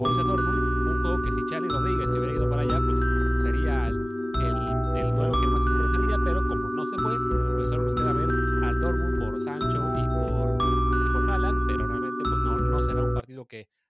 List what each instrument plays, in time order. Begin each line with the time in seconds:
Already playing: vibraphone G4
0.00 vibraphone B3
0.05 upright bass B1, vibraphone D4, glockenspiel D6
0.10 vibraphone F#4
0.38 glockenspiel F#6
1.23 upright bass A1
1.70 upright bass B1, glockenspiel E6
1.90 vibraphone F#4
2.03 upright bass B1, vibraphone B4
2.36 upright bass A#1, vibraphone B4
2.56 vibraphone F#4
2.65 vibraphone B3
2.69 upright bass B1, vibraphone E4, glockenspiel E6
2.74 vibraphone G4
3.02 glockenspiel G6
3.87 upright bass G1
4.34 upright bass B1, vibraphone E5, glockenspiel E6
4.53 vibraphone G5
4.66 upright bass B1, vibraphone E5
4.87 vibraphone B4
4.99 upright bass A#1, vibraphone B4
5.19 vibraphone G4
5.27 vibraphone B3
5.32 upright bass B1, vibraphone D4, glockenspiel D6
5.36 vibraphone F#4
5.67 glockenspiel F#6
6.51 upright bass A1
6.98 upright bass B1, glockenspiel E6
7.17 vibraphone F#4
7.30 upright bass B1, vibraphone B4
7.64 upright bass A#1, vibraphone B4
7.83 vibraphone F#4
7.92 vibraphone B3
7.97 upright bass B1, vibraphone E4, glockenspiel E6
8.02 vibraphone G4
8.30 glockenspiel G6
9.15 upright bass G1
9.61 upright bass B1, vibraphone E5, glockenspiel E6
9.81 vibraphone G5
9.94 upright bass B1, vibraphone E5
10.14 vibraphone B4
10.27 upright bass A#1
10.47 vibraphone G4
10.55 vibraphone B3
10.59 upright bass B1, vibraphone D4, glockenspiel D6
10.64 vibraphone F#4
10.93 glockenspiel F#6
11.78 upright bass A1
12.25 upright bass B1, glockenspiel E6
12.45 vibraphone F#4
12.58 upright bass B1, vibraphone B4
12.91 upright bass A#1, vibraphone B4
13.11 vibraphone F#4